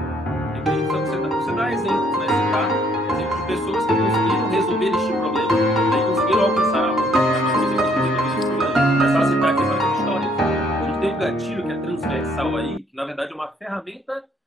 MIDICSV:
0, 0, Header, 1, 2, 480
1, 0, Start_track
1, 0, Tempo, 810811
1, 396, Time_signature, 2, 2, 24, 8
1, 7562, End_track
2, 0, Start_track
2, 0, Title_t, "Upright piano"
2, 0, Program_c, 0, 0
2, 0, Note_on_c, 0, 27, 65
2, 0, Note_on_c, 0, 39, 62
2, 94, Note_off_c, 0, 39, 0
2, 96, Note_off_c, 0, 27, 0
2, 153, Note_on_c, 0, 38, 61
2, 155, Note_on_c, 0, 26, 65
2, 335, Note_off_c, 0, 38, 0
2, 336, Note_off_c, 0, 26, 0
2, 388, Note_on_c, 0, 51, 91
2, 391, Note_on_c, 0, 79, 103
2, 396, Note_on_c, 0, 67, 77
2, 527, Note_off_c, 0, 67, 0
2, 532, Note_on_c, 0, 84, 82
2, 534, Note_off_c, 0, 79, 0
2, 539, Note_on_c, 0, 72, 68
2, 596, Note_off_c, 0, 51, 0
2, 634, Note_on_c, 0, 61, 48
2, 635, Note_on_c, 0, 63, 47
2, 639, Note_on_c, 0, 67, 55
2, 726, Note_off_c, 0, 84, 0
2, 761, Note_off_c, 0, 72, 0
2, 767, Note_off_c, 0, 61, 0
2, 768, Note_off_c, 0, 63, 0
2, 771, Note_off_c, 0, 67, 0
2, 775, Note_on_c, 0, 82, 69
2, 780, Note_on_c, 0, 70, 49
2, 878, Note_on_c, 0, 46, 74
2, 1002, Note_off_c, 0, 70, 0
2, 1004, Note_off_c, 0, 82, 0
2, 1022, Note_on_c, 0, 80, 73
2, 1029, Note_on_c, 0, 68, 59
2, 1082, Note_off_c, 0, 46, 0
2, 1115, Note_on_c, 0, 82, 90
2, 1116, Note_off_c, 0, 68, 0
2, 1119, Note_off_c, 0, 80, 0
2, 1120, Note_on_c, 0, 61, 50
2, 1121, Note_on_c, 0, 63, 45
2, 1126, Note_on_c, 0, 67, 61
2, 1126, Note_on_c, 0, 70, 58
2, 1251, Note_off_c, 0, 61, 0
2, 1251, Note_off_c, 0, 63, 0
2, 1252, Note_off_c, 0, 70, 0
2, 1256, Note_off_c, 0, 67, 0
2, 1257, Note_off_c, 0, 82, 0
2, 1266, Note_on_c, 0, 84, 82
2, 1273, Note_on_c, 0, 72, 61
2, 1351, Note_on_c, 0, 82, 104
2, 1356, Note_on_c, 0, 44, 99
2, 1358, Note_off_c, 0, 72, 0
2, 1360, Note_on_c, 0, 70, 77
2, 1361, Note_off_c, 0, 84, 0
2, 1369, Note_on_c, 0, 60, 69
2, 1489, Note_off_c, 0, 70, 0
2, 1495, Note_off_c, 0, 82, 0
2, 1498, Note_off_c, 0, 60, 0
2, 1498, Note_on_c, 0, 84, 86
2, 1504, Note_on_c, 0, 72, 62
2, 1560, Note_off_c, 0, 44, 0
2, 1593, Note_off_c, 0, 72, 0
2, 1596, Note_on_c, 0, 60, 57
2, 1596, Note_on_c, 0, 82, 80
2, 1597, Note_off_c, 0, 84, 0
2, 1597, Note_on_c, 0, 63, 52
2, 1601, Note_on_c, 0, 70, 64
2, 1603, Note_on_c, 0, 68, 53
2, 1728, Note_off_c, 0, 60, 0
2, 1729, Note_off_c, 0, 63, 0
2, 1729, Note_off_c, 0, 70, 0
2, 1733, Note_off_c, 0, 68, 0
2, 1737, Note_off_c, 0, 82, 0
2, 1740, Note_on_c, 0, 80, 73
2, 1749, Note_on_c, 0, 68, 56
2, 1832, Note_on_c, 0, 84, 86
2, 1833, Note_on_c, 0, 39, 72
2, 1836, Note_off_c, 0, 68, 0
2, 1837, Note_on_c, 0, 72, 67
2, 1838, Note_off_c, 0, 80, 0
2, 1953, Note_off_c, 0, 84, 0
2, 1962, Note_on_c, 0, 84, 91
2, 1965, Note_off_c, 0, 72, 0
2, 1974, Note_on_c, 0, 72, 63
2, 2038, Note_off_c, 0, 39, 0
2, 2065, Note_on_c, 0, 60, 53
2, 2068, Note_on_c, 0, 63, 52
2, 2069, Note_on_c, 0, 68, 56
2, 2196, Note_off_c, 0, 84, 0
2, 2198, Note_off_c, 0, 72, 0
2, 2200, Note_off_c, 0, 60, 0
2, 2201, Note_off_c, 0, 63, 0
2, 2203, Note_off_c, 0, 68, 0
2, 2212, Note_on_c, 0, 82, 79
2, 2216, Note_on_c, 0, 70, 64
2, 2301, Note_on_c, 0, 81, 109
2, 2303, Note_on_c, 0, 45, 101
2, 2307, Note_on_c, 0, 69, 83
2, 2308, Note_off_c, 0, 70, 0
2, 2313, Note_off_c, 0, 82, 0
2, 2313, Note_on_c, 0, 60, 62
2, 2441, Note_off_c, 0, 69, 0
2, 2445, Note_off_c, 0, 60, 0
2, 2449, Note_off_c, 0, 81, 0
2, 2451, Note_on_c, 0, 82, 95
2, 2458, Note_on_c, 0, 70, 65
2, 2512, Note_off_c, 0, 45, 0
2, 2544, Note_on_c, 0, 84, 99
2, 2547, Note_on_c, 0, 60, 55
2, 2549, Note_off_c, 0, 70, 0
2, 2549, Note_on_c, 0, 63, 55
2, 2550, Note_on_c, 0, 72, 69
2, 2551, Note_on_c, 0, 66, 63
2, 2552, Note_off_c, 0, 82, 0
2, 2681, Note_off_c, 0, 60, 0
2, 2682, Note_off_c, 0, 63, 0
2, 2683, Note_off_c, 0, 72, 0
2, 2683, Note_on_c, 0, 81, 84
2, 2684, Note_off_c, 0, 66, 0
2, 2690, Note_off_c, 0, 84, 0
2, 2692, Note_on_c, 0, 69, 66
2, 2785, Note_on_c, 0, 57, 83
2, 2916, Note_off_c, 0, 69, 0
2, 2916, Note_off_c, 0, 81, 0
2, 2921, Note_on_c, 0, 84, 103
2, 2927, Note_on_c, 0, 72, 73
2, 2992, Note_off_c, 0, 57, 0
2, 3024, Note_on_c, 0, 60, 52
2, 3028, Note_on_c, 0, 63, 59
2, 3031, Note_on_c, 0, 66, 61
2, 3153, Note_off_c, 0, 72, 0
2, 3154, Note_off_c, 0, 84, 0
2, 3158, Note_off_c, 0, 60, 0
2, 3161, Note_off_c, 0, 63, 0
2, 3163, Note_off_c, 0, 66, 0
2, 3171, Note_on_c, 0, 82, 92
2, 3175, Note_on_c, 0, 70, 68
2, 3254, Note_on_c, 0, 84, 122
2, 3258, Note_on_c, 0, 45, 104
2, 3261, Note_on_c, 0, 72, 99
2, 3266, Note_off_c, 0, 70, 0
2, 3270, Note_on_c, 0, 60, 70
2, 3271, Note_off_c, 0, 82, 0
2, 3396, Note_off_c, 0, 72, 0
2, 3402, Note_off_c, 0, 60, 0
2, 3403, Note_off_c, 0, 84, 0
2, 3410, Note_on_c, 0, 82, 100
2, 3416, Note_on_c, 0, 70, 78
2, 3467, Note_off_c, 0, 45, 0
2, 3504, Note_on_c, 0, 84, 95
2, 3507, Note_off_c, 0, 70, 0
2, 3507, Note_on_c, 0, 60, 62
2, 3507, Note_on_c, 0, 72, 71
2, 3510, Note_off_c, 0, 82, 0
2, 3510, Note_on_c, 0, 63, 67
2, 3511, Note_on_c, 0, 66, 62
2, 3640, Note_off_c, 0, 60, 0
2, 3640, Note_off_c, 0, 72, 0
2, 3642, Note_off_c, 0, 63, 0
2, 3643, Note_off_c, 0, 66, 0
2, 3648, Note_off_c, 0, 84, 0
2, 3654, Note_on_c, 0, 86, 98
2, 3661, Note_on_c, 0, 74, 79
2, 3745, Note_on_c, 0, 84, 115
2, 3748, Note_off_c, 0, 74, 0
2, 3748, Note_on_c, 0, 57, 84
2, 3752, Note_off_c, 0, 86, 0
2, 3752, Note_on_c, 0, 72, 86
2, 3881, Note_off_c, 0, 72, 0
2, 3886, Note_on_c, 0, 86, 111
2, 3888, Note_off_c, 0, 84, 0
2, 3893, Note_on_c, 0, 74, 80
2, 3952, Note_off_c, 0, 57, 0
2, 3988, Note_on_c, 0, 60, 63
2, 3992, Note_on_c, 0, 63, 72
2, 3992, Note_on_c, 0, 66, 60
2, 4079, Note_off_c, 0, 86, 0
2, 4114, Note_off_c, 0, 74, 0
2, 4120, Note_off_c, 0, 60, 0
2, 4123, Note_off_c, 0, 63, 0
2, 4123, Note_off_c, 0, 66, 0
2, 4130, Note_on_c, 0, 84, 102
2, 4137, Note_on_c, 0, 72, 77
2, 4224, Note_on_c, 0, 87, 127
2, 4226, Note_off_c, 0, 72, 0
2, 4226, Note_off_c, 0, 84, 0
2, 4231, Note_on_c, 0, 48, 123
2, 4235, Note_on_c, 0, 84, 100
2, 4237, Note_on_c, 0, 75, 102
2, 4433, Note_off_c, 0, 48, 0
2, 4453, Note_off_c, 0, 87, 0
2, 4454, Note_off_c, 0, 84, 0
2, 4455, Note_off_c, 0, 75, 0
2, 4466, Note_on_c, 0, 84, 99
2, 4467, Note_on_c, 0, 56, 63
2, 4470, Note_on_c, 0, 63, 72
2, 4474, Note_on_c, 0, 68, 65
2, 4475, Note_on_c, 0, 72, 86
2, 4599, Note_off_c, 0, 56, 0
2, 4601, Note_off_c, 0, 63, 0
2, 4602, Note_off_c, 0, 72, 0
2, 4604, Note_off_c, 0, 68, 0
2, 4607, Note_off_c, 0, 84, 0
2, 4607, Note_on_c, 0, 87, 117
2, 4612, Note_on_c, 0, 75, 90
2, 4713, Note_on_c, 0, 48, 103
2, 4799, Note_off_c, 0, 87, 0
2, 4832, Note_off_c, 0, 75, 0
2, 4845, Note_on_c, 0, 84, 100
2, 4852, Note_on_c, 0, 72, 82
2, 4914, Note_off_c, 0, 48, 0
2, 4949, Note_on_c, 0, 56, 65
2, 4951, Note_on_c, 0, 63, 61
2, 4956, Note_on_c, 0, 68, 72
2, 5072, Note_off_c, 0, 72, 0
2, 5073, Note_off_c, 0, 84, 0
2, 5080, Note_off_c, 0, 56, 0
2, 5081, Note_off_c, 0, 63, 0
2, 5085, Note_off_c, 0, 68, 0
2, 5093, Note_on_c, 0, 87, 110
2, 5104, Note_on_c, 0, 75, 74
2, 5181, Note_on_c, 0, 89, 127
2, 5185, Note_on_c, 0, 49, 120
2, 5188, Note_off_c, 0, 75, 0
2, 5188, Note_on_c, 0, 77, 106
2, 5189, Note_off_c, 0, 87, 0
2, 5193, Note_on_c, 0, 65, 71
2, 5317, Note_off_c, 0, 77, 0
2, 5323, Note_off_c, 0, 65, 0
2, 5324, Note_off_c, 0, 89, 0
2, 5328, Note_on_c, 0, 87, 112
2, 5334, Note_on_c, 0, 75, 85
2, 5389, Note_off_c, 0, 49, 0
2, 5432, Note_on_c, 0, 56, 61
2, 5434, Note_on_c, 0, 61, 54
2, 5436, Note_on_c, 0, 65, 64
2, 5554, Note_off_c, 0, 75, 0
2, 5556, Note_off_c, 0, 87, 0
2, 5563, Note_off_c, 0, 56, 0
2, 5564, Note_off_c, 0, 61, 0
2, 5566, Note_off_c, 0, 65, 0
2, 5574, Note_on_c, 0, 85, 92
2, 5581, Note_on_c, 0, 73, 75
2, 5667, Note_off_c, 0, 73, 0
2, 5668, Note_on_c, 0, 84, 100
2, 5669, Note_on_c, 0, 44, 79
2, 5670, Note_off_c, 0, 85, 0
2, 5676, Note_on_c, 0, 72, 76
2, 5802, Note_on_c, 0, 82, 98
2, 5803, Note_off_c, 0, 72, 0
2, 5808, Note_off_c, 0, 84, 0
2, 5814, Note_on_c, 0, 70, 63
2, 5873, Note_off_c, 0, 44, 0
2, 5908, Note_on_c, 0, 56, 59
2, 5909, Note_on_c, 0, 61, 52
2, 5911, Note_on_c, 0, 65, 51
2, 6034, Note_off_c, 0, 82, 0
2, 6035, Note_off_c, 0, 70, 0
2, 6041, Note_off_c, 0, 56, 0
2, 6041, Note_off_c, 0, 61, 0
2, 6043, Note_off_c, 0, 65, 0
2, 6053, Note_on_c, 0, 80, 77
2, 6059, Note_on_c, 0, 68, 63
2, 6147, Note_on_c, 0, 79, 89
2, 6148, Note_off_c, 0, 68, 0
2, 6148, Note_on_c, 0, 39, 100
2, 6150, Note_on_c, 0, 67, 65
2, 6151, Note_off_c, 0, 80, 0
2, 6151, Note_on_c, 0, 75, 68
2, 6159, Note_on_c, 0, 55, 61
2, 6289, Note_off_c, 0, 55, 0
2, 6354, Note_off_c, 0, 39, 0
2, 6393, Note_on_c, 0, 51, 52
2, 6394, Note_on_c, 0, 58, 49
2, 6396, Note_on_c, 0, 63, 55
2, 6525, Note_off_c, 0, 51, 0
2, 6526, Note_off_c, 0, 58, 0
2, 6527, Note_off_c, 0, 63, 0
2, 6635, Note_on_c, 0, 46, 72
2, 6839, Note_off_c, 0, 46, 0
2, 6882, Note_on_c, 0, 51, 44
2, 6884, Note_on_c, 0, 58, 47
2, 6888, Note_on_c, 0, 63, 48
2, 7012, Note_off_c, 0, 51, 0
2, 7014, Note_off_c, 0, 58, 0
2, 7017, Note_off_c, 0, 63, 0
2, 7120, Note_on_c, 0, 39, 83
2, 7133, Note_on_c, 0, 55, 60
2, 7261, Note_off_c, 0, 55, 0
2, 7308, Note_off_c, 0, 79, 0
2, 7324, Note_off_c, 0, 39, 0
2, 7355, Note_on_c, 0, 51, 44
2, 7357, Note_on_c, 0, 58, 49
2, 7362, Note_on_c, 0, 63, 56
2, 7488, Note_off_c, 0, 51, 0
2, 7490, Note_off_c, 0, 58, 0
2, 7493, Note_off_c, 0, 63, 0
2, 7562, Note_off_c, 0, 67, 0
2, 7562, Note_off_c, 0, 75, 0
2, 7562, End_track
0, 0, End_of_file